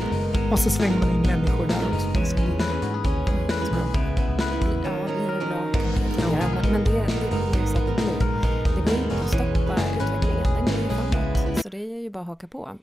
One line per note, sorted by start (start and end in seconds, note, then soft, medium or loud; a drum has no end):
0.00 0.35 G#2 medium
0.00 0.35 D#3 medium
0.00 0.34 G#3 medium
0.00 0.32 G#3 medium
0.00 0.57 B3 medium
0.00 0.33 B3 medium
0.00 0.11 D#4 medium
0.00 0.33 D#4 medium
0.00 0.79 A#4 medium
0.00 0.34 A#4 medium
0.12 0.31 F#1 medium
0.12 1.00 D#4 medium
0.12 open hi-hat medium
0.33 0.54 G#1 medium
0.33 0.55 G#3 medium
0.33 2.15 G#3 medium
0.33 0.56 B3 medium
0.33 0.57 D#4 medium
0.33 0.57 A#4 medium
0.33 kick loud
0.33 closed hi-hat medium
0.56 0.91 G#3 medium
0.56 0.90 B3 medium
0.56 1.23 B3 medium
0.56 0.90 D#4 medium
0.56 0.89 A#4 medium
0.56 kick medium
0.56 closed hi-hat medium
0.68 0.97 G#1 medium
0.79 0.90 G#4 medium
0.79 snare medium
0.79 closed hi-hat medium
0.90 1.22 G#3 soft
0.90 1.24 B3 soft
0.90 1.24 D#4 soft
0.90 1.24 A#4 medium
0.90 1.68 A#4 soft
1.02 1.21 B1 medium
1.02 1.45 D#4 soft
1.02 kick medium
1.02 closed hi-hat medium
1.24 1.44 B1 medium
1.24 1.46 G#3 medium
1.24 2.40 B3 medium
1.24 1.46 B3 medium
1.24 1.47 D#4 medium
1.24 1.48 A#4 medium
1.24 kick medium
1.24 closed hi-hat medium
1.46 1.66 A#1 medium
1.46 1.81 G#3 medium
1.46 1.80 B3 medium
1.46 1.91 D#4 medium
1.46 1.80 D#4 medium
1.46 1.80 A#4 medium
1.46 kick medium
1.46 closed hi-hat medium
1.69 1.89 A#1 medium
1.69 2.19 A#4 medium
1.69 snare loud
1.69 closed hi-hat medium
1.81 2.15 G#2 medium
1.81 2.15 D#3 medium
1.81 2.13 G#3 medium
1.81 2.15 B3 medium
1.81 2.15 D#4 medium
1.81 2.15 A#4 medium
1.92 2.16 F#1 medium
1.92 2.19 D#4 medium
1.92 open hi-hat medium
2.15 2.34 E2 loud
2.15 3.95 E3 medium
2.15 2.36 G#3 medium
2.15 2.36 C#4 medium
2.15 2.37 G#4 medium
2.15 2.37 B4 medium
2.15 kick loud
2.15 closed hi-hat medium
2.37 2.71 G#3 medium
2.37 2.71 C#4 medium
2.37 3.04 C#4 medium
2.37 2.70 G#4 medium
2.37 2.69 B4 medium
2.37 kick medium
2.37 closed hi-hat medium
2.48 2.77 E2 medium
2.60 3.50 B4 medium
2.60 snare loud
2.60 closed hi-hat medium
2.70 3.04 C#4 soft
2.70 3.04 G#4 soft
2.70 3.04 B4 medium
2.82 3.01 G#2 medium
2.82 2.94 F#4 medium
2.82 closed hi-hat medium
2.94 3.27 G#4 soft
3.04 3.24 D#2 medium
3.04 3.26 G#3 medium
3.04 3.99 C#4 medium
3.04 3.26 C#4 medium
3.04 3.27 G#4 medium
3.04 3.27 B4 medium
3.04 kick medium
3.04 closed hi-hat medium
3.27 3.65 E2 medium
3.27 3.61 G#3 medium
3.27 3.61 C#4 medium
3.27 3.72 G#4 medium
3.27 3.61 G#4 medium
3.27 3.60 B4 medium
3.27 kick medium
3.27 closed hi-hat medium
3.49 4.00 B4 medium
3.49 snare loud
3.49 closed hi-hat medium
3.61 3.95 E3 medium
3.61 3.93 G#3 medium
3.61 3.94 C#4 medium
3.61 3.95 G#4 medium
3.61 3.95 B4 medium
3.72 3.91 B1 medium
3.72 3.99 G#4 soft
3.72 open hi-hat medium
3.94 4.13 C#2 medium
3.94 4.84 C#3 medium
3.94 4.15 G#3 medium
3.94 4.16 B3 medium
3.94 4.17 E4 medium
3.94 4.17 B4 medium
3.94 kick loud
3.94 closed hi-hat medium
4.17 4.50 G#3 medium
4.17 4.51 B3 medium
4.17 4.89 B3 medium
4.17 4.51 E4 medium
4.17 4.50 B4 medium
4.17 kick medium
4.17 closed hi-hat medium
4.28 4.57 C#2 medium
4.39 4.89 B4 medium
4.39 snare medium
4.39 closed hi-hat medium
4.51 4.84 B3 soft
4.51 4.85 E4 soft
4.51 4.85 B4 soft
4.61 4.81 E2 medium
4.61 4.90 E4 medium
4.61 kick medium
4.61 closed hi-hat medium
4.84 8.35 D#3 medium
4.84 5.06 F#3 medium
4.84 5.07 C#4 medium
4.84 5.07 D#4 medium
4.84 5.07 A#4 medium
5.07 5.40 F#3 medium
5.07 5.40 C#4 medium
5.07 5.50 D#4 medium
5.07 5.39 D#4 medium
5.07 5.39 A#4 medium
5.29 5.99 A#4 medium
5.40 5.72 D#3 soft
5.40 5.74 F#3 medium
5.40 5.74 C#4 medium
5.40 5.73 D#4 medium
5.40 5.74 A#4 medium
5.51 6.19 D#4 medium
5.74 6.12 G#1 medium
5.74 6.07 G#2 medium
5.74 7.53 G#2 medium
5.74 6.08 D#3 medium
5.74 6.08 G#3 medium
5.74 6.07 B3 medium
5.74 6.07 D#4 medium
5.74 6.06 A#4 medium
5.74 kick loud
5.74 crash medium
5.96 7.09 B3 medium
5.96 kick medium
5.96 closed hi-hat medium
6.08 6.40 G#3 soft
6.08 6.40 B3 soft
6.08 6.41 D#4 soft
6.08 6.41 A#4 soft
6.18 6.38 A#1 medium
6.18 6.85 D#4 medium
6.18 snare medium
6.18 closed hi-hat medium
6.41 6.65 B1 medium
6.41 6.63 G#3 medium
6.41 6.63 B3 medium
6.41 6.64 D#4 medium
6.41 6.53 G#4 medium
6.41 6.65 A#4 medium
6.41 closed hi-hat medium
6.53 8.20 A#4 medium
6.64 6.83 G#2 medium
6.64 7.08 G#3 medium
6.64 8.43 G#3 medium
6.64 7.09 B3 medium
6.64 7.08 D#4 medium
6.64 7.09 A#4 medium
6.64 kick medium
6.64 closed hi-hat medium
6.86 7.05 G#1 medium
6.86 7.30 D#4 medium
6.86 kick medium
6.86 closed hi-hat medium
7.08 7.27 A#1 medium
7.08 7.30 G#3 medium
7.08 7.30 B3 medium
7.08 7.76 B3 medium
7.08 7.31 D#4 medium
7.08 7.31 A#4 medium
7.08 snare loud
7.08 closed hi-hat medium
7.31 7.50 F#1 medium
7.31 7.53 G#3 medium
7.31 7.53 B3 medium
7.31 7.98 D#4 medium
7.31 7.53 D#4 medium
7.31 7.54 A#4 medium
7.31 open hi-hat medium
7.53 7.98 G#1 loud
7.53 7.87 G#2 medium
7.53 9.34 G#2 medium
7.53 7.88 D#3 medium
7.53 7.88 G#3 medium
7.53 7.87 B3 medium
7.53 7.86 D#4 medium
7.53 7.86 A#4 medium
7.53 kick loud
7.53 closed hi-hat medium
7.76 8.88 B3 medium
7.76 kick medium
7.76 closed hi-hat medium
7.87 8.19 G#3 soft
7.87 8.20 B3 soft
7.87 8.21 D#4 soft
7.87 8.21 A#4 medium
7.98 8.17 B1 medium
7.98 8.65 D#4 medium
7.98 snare loud
7.98 closed hi-hat medium
8.20 8.40 A#1 medium
8.20 8.42 G#3 medium
8.20 8.43 B3 medium
8.20 8.43 D#4 medium
8.20 9.38 A#4 medium
8.20 8.44 A#4 medium
8.20 kick medium
8.20 closed hi-hat medium
8.43 8.62 A#1 medium
8.43 8.87 G#3 medium
8.43 10.22 G#3 medium
8.43 8.87 B3 medium
8.43 8.88 D#4 medium
8.43 8.88 A#4 medium
8.43 kick medium
8.43 closed hi-hat medium
8.65 9.12 D#2 medium
8.65 9.10 D#4 medium
8.65 kick loud
8.65 snare soft
8.65 closed hi-hat medium
8.87 9.09 G#3 medium
8.87 9.10 B3 medium
8.87 9.55 B3 medium
8.87 9.11 D#4 medium
8.87 9.11 A#4 medium
8.87 snare loud
8.87 closed hi-hat medium
9.10 9.29 F#1 medium
9.10 9.32 G#3 medium
9.10 9.33 B3 medium
9.10 9.22 C#4 medium
9.10 9.33 D#4 medium
9.10 9.34 A#4 medium
9.10 open hi-hat medium
9.22 9.37 D#4 medium
9.32 9.71 E1 loud
9.32 9.66 E3 medium
9.32 11.12 E3 medium
9.32 9.67 G#3 medium
9.32 9.67 C#4 medium
9.32 9.67 G#4 medium
9.32 9.65 B4 medium
9.32 kick loud
9.32 closed hi-hat medium
9.55 10.67 C#4 medium
9.55 kick medium
9.55 closed hi-hat medium
9.66 9.99 C#4 soft
9.66 10.00 G#4 soft
9.66 10.00 B4 medium
9.77 9.97 F#1 medium
9.77 10.45 G#4 medium
9.77 snare loud
9.77 closed hi-hat medium
9.99 10.19 G#1 medium
9.99 10.21 G#3 medium
9.99 10.21 C#4 medium
9.99 10.22 G#4 medium
9.99 11.62 B4 medium
9.99 10.23 B4 medium
9.99 closed hi-hat medium
10.22 10.42 E2 medium
10.22 10.67 G#3 medium
10.22 11.62 G#3 medium
10.22 10.67 C#4 medium
10.22 10.68 G#4 medium
10.22 10.68 B4 medium
10.22 kick medium
10.22 closed hi-hat medium
10.45 10.64 E1 medium
10.45 10.90 G#4 medium
10.45 kick loud
10.45 closed hi-hat medium
10.67 10.87 G#1 medium
10.67 10.88 G#3 medium
10.67 10.89 C#4 medium
10.67 11.17 C#4 medium
10.67 10.90 G#4 medium
10.67 10.90 B4 medium
10.67 snare loud
10.67 closed hi-hat medium
10.89 11.12 B1 medium
10.89 11.11 G#3 medium
10.89 11.12 C#4 medium
10.89 11.56 G#4 medium
10.89 11.13 G#4 medium
10.89 11.12 B4 medium
10.89 open hi-hat medium
11.12 11.58 C#2 loud
11.12 11.46 C#3 medium
11.12 11.62 C#3 medium
11.12 11.46 G#3 medium
11.12 11.46 B3 medium
11.12 11.46 E4 medium
11.12 11.45 B4 medium
11.12 kick loud
11.12 closed hi-hat medium
11.35 11.62 B3 medium
11.35 kick medium
11.35 closed hi-hat medium
11.46 11.62 B3 soft
11.46 11.62 E4 soft
11.46 11.62 B4 medium
11.57 11.62 D#2 medium
11.57 11.62 E4 medium
11.57 snare loud
11.57 closed hi-hat medium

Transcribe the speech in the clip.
Och så slänger man in människor där också och så blir det Oj, vad spännande. Bra. Bli, ja, blir det bra kan man ju fundera. Ja. Men, men det, det kommer ju säkert bli. Det går ju inte att stoppa utvecklingen, den går ju framåt. Så det är ju bara att haka på.